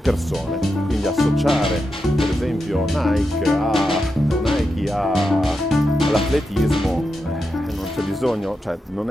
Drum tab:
HH |x-x-x-oxx-xxx-xx|x-x-x-oxx-x-x-x-|x-x-x-oxx-xxx-xx|x-x-x-oxx-x-x---|
SD |----------oo-o-o|----------oo---o|----o-o---ooo--o|-------oo-ooo--o|
BD |o-----o-----o-oo|o-----o-----o-oo|o-----o-----o-oo|o-----o-----o-o-|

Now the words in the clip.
persone. Quindi associare per esempio Nike, a, Nike a, all'atletismo eh, non c'è bisogno, cioè non